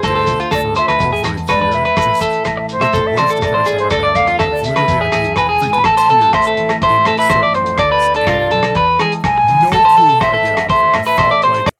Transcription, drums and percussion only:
0.03 kick medium
0.03 cross-stick medium
0.03 closed hi-hat soft
0.03 low agogo medium
0.03 shekere medium
0.27 kick medium
0.27 closed hi-hat soft
0.27 shekere medium
0.40 closed hi-hat soft
0.51 kick medium
0.51 cross-stick medium
0.51 closed hi-hat soft
0.51 low agogo medium
0.51 shekere medium
0.75 closed hi-hat soft
0.75 shekere medium
0.88 cross-stick medium
0.88 closed hi-hat soft
0.88 low agogo medium
1.00 kick medium
1.00 closed hi-hat soft
1.00 shekere medium
1.24 cross-stick medium
1.24 closed hi-hat soft
1.24 low agogo medium
1.24 shekere medium
1.37 closed hi-hat soft
1.47 kick medium
1.47 cross-stick medium
1.47 closed hi-hat soft
1.47 low agogo medium
1.47 shekere medium
1.72 closed hi-hat soft
1.72 shekere medium
1.85 closed hi-hat soft
1.97 kick medium
1.97 cross-stick medium
1.97 closed hi-hat soft
1.97 low agogo medium
1.97 shekere medium
2.21 kick medium
2.21 closed hi-hat soft
2.21 shekere medium
2.33 closed hi-hat soft
2.45 kick medium
2.45 cross-stick medium
2.45 closed hi-hat soft
2.45 low agogo medium
2.45 shekere medium
2.69 closed hi-hat soft
2.69 shekere medium
2.81 cross-stick medium
2.81 closed hi-hat soft
2.81 low agogo medium
2.93 kick medium
2.93 closed hi-hat soft
2.93 shekere medium
3.17 cross-stick medium
3.17 closed hi-hat soft
3.17 low agogo medium
3.17 shekere medium
3.30 closed hi-hat medium
3.41 kick medium
3.41 cross-stick medium
3.41 closed hi-hat soft
3.41 low agogo medium
3.41 shekere medium
3.66 closed hi-hat soft
3.66 shekere medium
3.78 closed hi-hat soft
3.90 kick medium
3.90 cross-stick medium
3.90 closed hi-hat medium
3.90 low agogo medium
3.90 shekere medium
4.15 kick medium
4.15 closed hi-hat soft
4.15 shekere medium
4.27 closed hi-hat soft
4.39 kick medium
4.39 cross-stick medium
4.39 closed hi-hat soft
4.39 low agogo medium
4.39 shekere medium
4.64 closed hi-hat soft
4.64 shekere medium
4.76 cross-stick medium
4.76 closed hi-hat soft
4.76 low agogo medium
4.88 kick medium
4.88 closed hi-hat soft
4.88 shekere medium
5.12 cross-stick medium
5.12 closed hi-hat soft
5.12 low agogo medium
5.12 shekere medium
5.24 closed hi-hat soft
5.36 kick medium
5.36 cross-stick medium
5.36 closed hi-hat soft
5.36 low agogo medium
5.36 shekere medium
5.60 closed hi-hat soft
5.60 shekere medium
5.73 closed hi-hat soft
5.84 kick medium
5.84 cross-stick medium
5.84 closed hi-hat soft
5.84 low agogo medium
6.09 closed hi-hat medium
6.21 closed hi-hat soft
6.33 kick medium
6.33 cross-stick medium
6.33 closed hi-hat soft
6.33 low agogo medium
6.57 closed hi-hat medium
6.69 cross-stick medium
6.69 closed hi-hat medium
6.69 low agogo medium
6.82 kick loud
6.82 closed hi-hat medium
7.05 cross-stick medium
7.05 closed hi-hat medium
7.05 low agogo medium
7.17 closed hi-hat medium
7.29 kick medium
7.29 cross-stick medium
7.29 closed hi-hat medium
7.29 low agogo medium
7.54 closed hi-hat soft
7.66 closed hi-hat soft
7.78 kick medium
7.78 cross-stick medium
7.78 closed hi-hat medium
7.78 low agogo medium
8.02 closed hi-hat medium
8.14 closed hi-hat medium
8.27 kick medium
8.27 cross-stick medium
8.27 closed hi-hat soft
8.27 low agogo medium
8.51 closed hi-hat medium
8.63 cross-stick medium
8.63 closed hi-hat soft
8.63 low agogo medium
8.75 kick loud
8.75 closed hi-hat medium
8.99 cross-stick medium
8.99 closed hi-hat medium
8.99 low agogo medium
9.12 closed hi-hat soft
9.24 kick medium
9.24 cross-stick medium
9.24 closed hi-hat soft
9.24 low agogo medium
9.48 closed hi-hat soft
9.60 closed hi-hat soft
9.72 kick loud
9.72 cross-stick medium
9.72 closed hi-hat medium
9.72 low agogo medium
9.96 closed hi-hat soft
10.09 closed hi-hat soft
10.20 kick medium
10.20 cross-stick medium
10.20 closed hi-hat soft
10.20 low agogo medium
10.45 closed hi-hat soft
10.57 cross-stick medium
10.57 closed hi-hat soft
10.57 low agogo medium
10.70 kick loud
10.70 closed hi-hat medium
10.94 cross-stick medium
10.94 closed hi-hat medium
10.94 low agogo medium
11.06 closed hi-hat medium
11.18 kick medium
11.18 cross-stick medium
11.18 closed hi-hat medium
11.18 low agogo medium
11.42 closed hi-hat medium
11.54 closed hi-hat medium
11.66 kick loud
11.66 cross-stick medium
11.66 closed hi-hat medium
11.66 low agogo medium

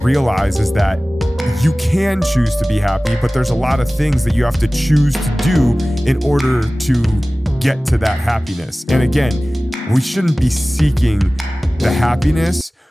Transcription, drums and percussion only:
0.14 closed hi-hat medium
0.38 kick medium
0.38 closed hi-hat soft
0.56 closed hi-hat medium
0.79 kick medium
0.79 closed hi-hat soft
1.21 kick medium
1.21 closed hi-hat medium
1.39 finger snap loud
1.39 closed hi-hat medium
1.63 closed hi-hat soft
1.80 closed hi-hat medium
2.22 closed hi-hat medium
2.46 closed hi-hat medium
2.64 closed hi-hat medium
2.88 closed hi-hat soft
3.06 finger snap loud
3.06 closed hi-hat medium
3.29 closed hi-hat medium
3.48 closed hi-hat medium
3.71 kick medium
3.71 closed hi-hat soft
3.89 closed hi-hat medium
4.13 kick medium
4.13 closed hi-hat soft
4.30 kick loud
4.54 kick medium
4.54 closed hi-hat medium
4.72 closed hi-hat medium
4.96 closed hi-hat medium
5.13 snare medium
5.13 closed hi-hat medium
5.39 snare medium
5.55 kick loud
5.55 closed hi-hat medium
5.80 closed hi-hat medium
5.97 closed hi-hat medium
6.21 closed hi-hat soft
6.39 finger snap loud
6.39 closed hi-hat medium
6.62 closed hi-hat medium
6.81 closed hi-hat medium
6.94 closed hi-hat medium
7.04 kick medium
7.08 closed hi-hat soft
7.23 closed hi-hat medium
7.46 kick medium
7.46 closed hi-hat soft
7.64 closed hi-hat medium
7.88 kick medium
8.05 finger snap loud
8.05 closed hi-hat medium
8.30 closed hi-hat medium
8.47 open hi-hat medium
8.89 closed hi-hat medium
9.13 closed hi-hat medium
9.31 closed hi-hat medium
9.55 closed hi-hat soft
9.72 finger snap loud
9.72 closed hi-hat medium
9.96 closed hi-hat medium
10.14 closed hi-hat medium
10.28 closed hi-hat medium
10.38 kick medium
10.42 closed hi-hat soft
10.56 closed hi-hat medium
10.79 kick medium
10.79 closed hi-hat soft
10.97 kick loud
10.97 closed hi-hat medium
11.21 kick medium
11.39 finger snap loud
11.39 closed hi-hat medium
11.63 kick loud
11.63 closed hi-hat medium
11.80 open hi-hat medium
12.22 kick loud
12.22 closed hi-hat medium
12.46 closed hi-hat medium

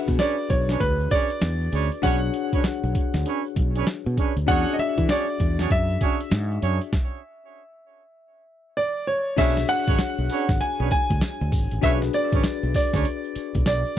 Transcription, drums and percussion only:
0.08 kick medium
0.08 closed hi-hat soft
0.08 shaker soft
0.19 snare loud
0.19 closed hi-hat medium
0.19 shaker medium
0.38 shaker soft
0.50 kick medium
0.50 closed hi-hat medium
0.50 shaker soft
0.69 snare medium
0.69 closed hi-hat soft
0.69 shaker medium
0.80 kick medium
0.80 closed hi-hat medium
0.80 shaker medium
1.00 shaker soft
1.11 kick medium
1.11 closed hi-hat medium
1.30 closed hi-hat medium
1.30 shaker medium
1.41 snare loud
1.41 closed hi-hat medium
1.41 shaker medium
1.61 shaker medium
1.72 closed hi-hat medium
1.91 closed hi-hat soft
1.91 shaker medium
2.03 kick loud
2.03 closed hi-hat medium
2.03 shaker medium
2.22 shaker medium
2.33 closed hi-hat medium
2.33 shaker soft
2.53 kick medium
2.53 closed hi-hat soft
2.53 shaker soft
2.64 snare loud
2.64 closed hi-hat medium
2.64 shaker medium
2.84 shaker soft
2.95 kick medium
2.95 closed hi-hat medium
2.95 shaker soft
3.13 snare medium
3.13 closed hi-hat soft
3.13 shaker medium
3.25 closed hi-hat medium
3.25 shaker medium
3.44 shaker medium
3.56 kick loud
3.56 closed hi-hat medium
3.75 closed hi-hat medium
3.75 shaker medium
3.86 snare loud
3.86 closed hi-hat medium
3.86 shaker medium
4.06 shaker medium
4.17 kick medium
4.17 closed hi-hat medium
4.36 closed hi-hat soft
4.36 shaker soft
4.48 kick loud
4.48 closed hi-hat medium
4.48 shaker medium
4.67 shaker medium
4.79 closed hi-hat medium
4.79 shaker soft
4.98 kick loud
4.98 closed hi-hat medium
4.98 shaker soft
5.09 snare loud
5.09 closed hi-hat medium
5.09 shaker medium
5.28 shaker soft
5.40 kick loud
5.40 closed hi-hat medium
5.40 shaker soft
5.59 snare medium
5.59 closed hi-hat soft
5.59 shaker medium
5.70 kick medium
5.70 closed hi-hat medium
5.70 shaker medium
5.89 shaker soft
6.01 kick loud
6.01 closed hi-hat medium
6.20 closed hi-hat medium
6.20 shaker medium
6.31 snare loud
6.31 closed hi-hat medium
6.31 shaker medium
6.51 shaker medium
6.62 closed hi-hat medium
6.81 closed hi-hat soft
6.81 shaker medium
6.93 kick loud
6.93 snare medium
9.38 kick loud
9.38 closed hi-hat medium
9.38 crash loud
9.38 tambourine medium
9.38 shaker medium
9.57 snare medium
9.57 shaker medium
9.68 closed hi-hat medium
9.68 tambourine medium
9.68 shaker medium
9.87 kick loud
9.87 closed hi-hat soft
9.87 shaker soft
9.99 snare loud
9.99 closed hi-hat medium
9.99 tambourine loud
9.99 shaker medium
10.18 shaker soft
10.29 open hi-hat medium
10.29 tambourine medium
10.29 shaker soft
10.49 kick medium
10.49 snare medium
10.49 closed hi-hat soft
10.49 shaker medium
10.60 closed hi-hat medium
10.60 shaker medium
10.79 shaker medium
10.91 kick loud
10.91 closed hi-hat medium
10.91 tambourine medium
10.91 shaker soft
11.10 kick loud
11.10 closed hi-hat medium
11.10 shaker medium
11.21 snare loud
11.21 closed hi-hat medium
11.21 tambourine loud
11.21 shaker medium
11.40 shaker medium
11.52 kick loud
11.52 open hi-hat medium
11.52 tambourine medium
11.52 shaker medium
11.71 closed hi-hat soft
11.71 shaker medium
11.83 kick loud
11.83 closed hi-hat medium
11.83 tambourine medium
11.83 shaker medium
12.02 snare medium
12.02 shaker medium
12.13 closed hi-hat medium
12.13 tambourine medium
12.13 shaker medium
12.32 kick loud
12.32 closed hi-hat soft
12.32 shaker medium
12.44 snare loud
12.44 closed hi-hat medium
12.44 tambourine loud
12.44 shaker medium
12.63 shaker soft
12.74 kick medium
12.74 open hi-hat medium
12.74 tambourine medium
12.74 shaker soft
12.93 kick loud
12.93 snare medium
12.93 closed hi-hat soft
12.93 shaker medium
13.05 closed hi-hat medium
13.05 shaker medium
13.24 shaker medium
13.35 closed hi-hat medium
13.35 tambourine medium
13.35 shaker medium
13.55 kick medium
13.55 closed hi-hat medium
13.55 shaker medium
13.66 snare loud
13.66 closed hi-hat medium
13.66 tambourine loud
13.66 shaker medium
13.85 shaker medium

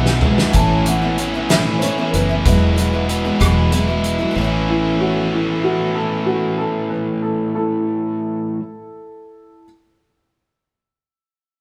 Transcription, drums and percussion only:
0.06 snare medium
0.21 floor tom medium
0.38 snare medium
0.53 kick medium
0.53 closed hi-hat medium
0.86 closed hi-hat medium
1.18 closed hi-hat soft
1.50 snare medium
1.50 closed hi-hat medium
1.82 closed hi-hat medium
2.14 closed hi-hat medium
2.45 kick medium
2.45 closed hi-hat medium
2.78 closed hi-hat medium
3.09 closed hi-hat soft
3.41 kick medium
3.41 cross-stick medium
3.41 closed hi-hat medium
3.72 closed hi-hat medium
4.04 closed hi-hat soft

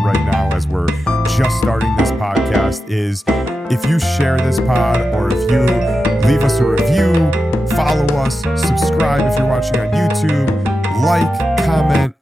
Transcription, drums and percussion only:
0.13 high bongo medium
0.13 low bongo medium
0.13 high conga medium
0.13 high timbale medium
0.13 claves medium
0.32 high bongo soft
0.32 high conga medium
0.32 high timbale medium
0.51 high bongo medium
0.51 high conga soft
0.51 high timbale medium
0.70 high bongo soft
0.70 high conga soft
0.88 high bongo medium
0.88 high conga medium
0.88 high timbale medium
0.88 claves medium
1.07 high bongo soft
1.07 high conga soft
1.25 high bongo medium
1.25 high conga soft
1.25 high timbale medium
1.44 high conga soft
1.44 high timbale medium
1.44 claves medium
1.63 high bongo medium
1.63 low bongo medium
1.63 high conga medium
1.81 high bongo soft
1.81 high conga loud
1.81 high timbale medium
1.99 low bongo loud
1.99 high conga loud
1.99 high timbale loud
1.99 claves loud
2.36 low bongo loud
2.36 high conga loud
2.36 high timbale loud
2.36 claves loud
2.54 low bongo loud
2.54 high conga loud
2.54 high timbale loud
2.54 claves loud
3.28 low bongo loud
3.28 high conga loud
3.28 high timbale loud
3.28 claves loud
3.47 high bongo medium
3.47 high conga soft
3.47 high timbale medium
3.66 high bongo soft
3.66 high conga soft
3.84 high bongo medium
3.84 high conga loud
3.84 high timbale medium
3.84 claves medium
4.03 high bongo soft
4.03 high conga soft
4.20 high bongo medium
4.20 high conga soft
4.20 high timbale medium
4.38 high conga soft
4.38 high timbale medium
4.38 claves medium
4.57 high bongo medium
4.57 low bongo medium
4.57 high conga medium
4.75 high bongo soft
4.75 high conga medium
4.75 high timbale medium
4.94 high bongo medium
4.94 high conga soft
4.94 high timbale medium
4.94 claves medium
5.12 high bongo soft
5.12 high conga soft
5.30 high bongo medium
5.30 high conga medium
5.30 high timbale medium
5.49 high bongo soft
5.49 high conga soft
5.49 high timbale medium
5.68 high bongo medium
5.68 high conga soft
5.68 low conga medium
5.68 high timbale loud
5.68 claves medium
5.88 high conga soft
6.05 high bongo medium
6.05 low bongo medium
6.05 high conga medium
6.05 high timbale loud
6.05 claves medium
6.23 high bongo soft
6.23 high conga medium
6.23 high timbale medium
6.41 high bongo medium
6.41 high conga soft
6.41 high timbale medium
6.61 high bongo soft
6.61 high conga soft
6.78 high bongo medium
6.78 high conga loud
6.78 high timbale medium
6.78 claves medium
6.98 high bongo soft
6.98 high conga soft
7.14 high bongo medium
7.14 high conga soft
7.14 high timbale medium
7.33 high conga soft
7.33 high timbale medium
7.33 claves medium
7.53 high bongo medium
7.53 low bongo medium
7.53 high conga medium
7.70 high bongo soft
7.70 high conga medium
7.70 high timbale medium
7.88 high bongo medium
7.88 high conga soft
7.88 high timbale medium
7.88 claves medium
8.08 high bongo loud
8.08 high conga soft
8.25 high conga loud
8.25 high timbale medium
8.44 high conga soft
8.44 high timbale medium
8.63 low bongo medium
8.63 high conga soft
8.63 low conga medium
8.63 high timbale loud
8.63 claves medium
8.82 low bongo medium
8.82 high conga soft
8.82 low conga medium
9.00 high conga medium
9.00 high timbale loud
9.00 claves medium
9.19 low bongo medium
9.19 high conga medium
9.19 high timbale medium
9.37 high bongo medium
9.37 high conga soft
9.37 high timbale medium
9.55 high bongo soft
9.55 high conga soft
9.74 high bongo medium
9.74 high conga medium
9.74 high timbale loud
9.74 claves medium
9.93 high bongo soft
9.93 high conga soft
10.10 high bongo medium
10.10 high conga soft
10.10 high timbale medium
10.29 high conga soft
10.29 high timbale medium
10.29 claves medium
10.47 high bongo medium
10.47 low bongo medium
10.47 high conga medium
10.47 low timbale medium
10.66 high bongo soft
10.66 high conga medium
10.66 high timbale medium
10.84 high bongo medium
10.84 high conga soft
10.84 high timbale medium
10.84 claves medium
11.03 high bongo soft
11.03 high conga soft
11.21 high bongo medium
11.21 high conga loud
11.21 high timbale medium
11.40 high bongo soft
11.40 high conga soft
11.40 high timbale medium
11.57 high bongo medium
11.57 high conga soft
11.57 low conga medium
11.57 high timbale loud
11.57 claves medium
11.76 high conga soft
11.76 low conga medium
11.94 high bongo medium
11.94 low bongo medium
11.94 high conga medium
11.94 high timbale loud
11.94 low timbale medium
11.94 claves medium

